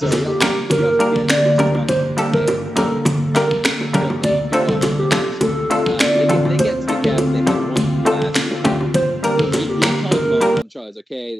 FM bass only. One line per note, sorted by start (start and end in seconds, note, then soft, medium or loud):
0.00 0.32 F1 loud
0.71 0.94 G1 loud
1.59 1.82 D2 medium
1.89 2.12 G1 loud
2.34 2.68 G1 loud
3.06 3.29 G1 loud
3.95 4.18 G1 medium
4.24 4.47 D2 loud
4.69 5.03 C2 medium
5.41 5.65 D2 loud
6.30 6.53 A1 medium
6.59 6.82 D2 loud
7.04 7.38 D2 medium
7.77 8.00 D2 loud
8.65 8.88 D2 medium
8.94 9.18 G1 loud
9.39 9.74 F1 loud
10.12 10.35 G1 loud